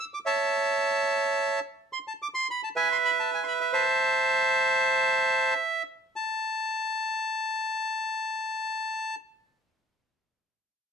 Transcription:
0.14 D6
0.26 C#5 E5 A5
1.93 C6
2.08 A5
2.22 D6
2.34 C6
2.51 B5
2.64 A5
2.76 B4 E5 G#5
2.92 C6
3.05 B5
3.19 A5
3.34 G#5
3.43 C6
3.48 B5
3.61 E5
3.73 C5 E5 A5
6.16 A5

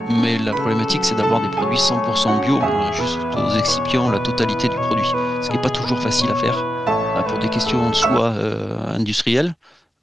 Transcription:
Already playing: F#2 C#3 F#3 A3 F#4 C#5 F#5 A5 C#6
0.18 C#4
0.52 C#3 A4 B4 B5
0.89 F#3
1.23 C#3 A4 A5
1.57 F#3 G#4 G#5
1.62 C#5
1.96 A3
2.27 C#4 F#4 F#5
2.61 E2 G#4 E5 G#5
2.66 G#4
2.98 B3 B4
3.32 B2 D5
3.68 B3 C#5
4.05 B2 B4
4.42 E4 B4
4.78 B2 C#5
5.14 B3 B4
5.48 B2 G#4
5.83 B3 B4
6.18 B2 C#5
6.52 E4 B4
6.87 A1 A4 C#5 E5 A5
7.26 A3 B4
7.66 E2 A4
8.02 A3 C#5 E5 C#6 E6

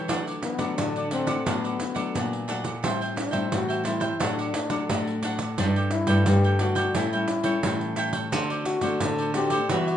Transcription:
0.08 D3 F#3 A3 D4 A4 D5 F#5, pandeiro
0.27 A4 D5 F#5, pandeiro
0.42 B3, muted cavaquinho stroke, pandeiro
0.58 D3 F#3 A3 D4 A4 D5 F#5, pandeiro
0.77 A2 D3 D4, pandeiro
0.96 A4 D5 F#5, pandeiro
1.11 F#3 A3 C4 D4 A4 D5 F#5, pandeiro
1.27 A4 D5 F#5, pandeiro
1.46 A2 D3 F#3 A3 B3 D4 A4 D5 F#5, pandeiro
1.64 A4 D5 F#5, pandeiro
1.79 muted cavaquinho stroke, pandeiro
1.95 F#3 A3 D4 A4 D5 F#5, pandeiro
2.14 A#2 D4 A4 D5 F#5, pandeiro
2.33 pandeiro
2.48 F#3 A3 D4 A4 D5 F#5, pandeiro
2.64 A4 D5 F#5, pandeiro
2.83 A2 G3 C4 E4 A4 C5 E5 G5, pandeiro
3.01 C5 E5 G5, pandeiro
3.16 D4, muted cavaquinho stroke, pandeiro
3.31 A2 G3 C4 E4 C5 E5 G5, pandeiro
3.52 A2 E3 F#4, pandeiro
3.69 C5 E5 G5, pandeiro
3.84 G3 C4 E4 A4 C5 E5 G5, pandeiro
4.00 C5 E5 G5, pandeiro
4.20 A2 F#3 A3 D4 A4 D5 F#5, pandeiro
4.38 A4 D5 F#5, pandeiro
4.54 muted cavaquinho stroke, pandeiro
4.70 F#3 A3 D4 A4 D5 F#5, pandeiro
4.89 A2 D4 A4 D5 F#5, pandeiro
5.07 pandeiro
5.23 F#3 A3 D4 A4 D5 F#5, pandeiro
5.39 A4 D5 F#5, pandeiro
5.58 G2 G3 A3 D4 A4 D5 G5, pandeiro
5.76 A4 D5 G5, pandeiro
5.91 E4, muted cavaquinho stroke, pandeiro
6.07 G2 G3 A3 D4 A4 D5 G5, pandeiro
6.26 G2 D3 G4, pandeiro
6.44 A4 D5 G5, pandeiro
6.59 G3 A3 D4 F#4 A4 D5 G5, pandeiro
6.75 A4 D5 G5, pandeiro
6.95 A2 G3 C#4 E4 A4 C#5 G5, pandeiro
7.13 G3 C#4 E4 A4 C#5 G5, pandeiro
7.28 muted cavaquinho stroke, pandeiro
7.43 G3 C#4 E4 A4 C#5 G5, pandeiro
7.63 A2 E3 G3 C#4 E4 A4 C#5 G5, pandeiro
7.81 pandeiro
7.96 E4 A4 C#5 G5, pandeiro
8.13 A4 C#5 G5, pandeiro
8.32 D3 A3 C4 F#4 A4 C5 D5, pandeiro
8.50 A4 C5 D5, pandeiro
8.65 F#4, muted cavaquinho stroke, pandeiro
8.81 D3 A3 C4 F#4 A4 C5 D5, pandeiro
9.00 A2 D3 A4, pandeiro
9.18 A4 C5 D5, pandeiro
9.34 A3 C4 F#4 G4 A4 C5 D5, pandeiro
9.50 A4 C5 D5, pandeiro
9.69 E3 G3 B3 F#4 G4 B4 E5, pandeiro
9.87 G4 B4 E5, pandeiro

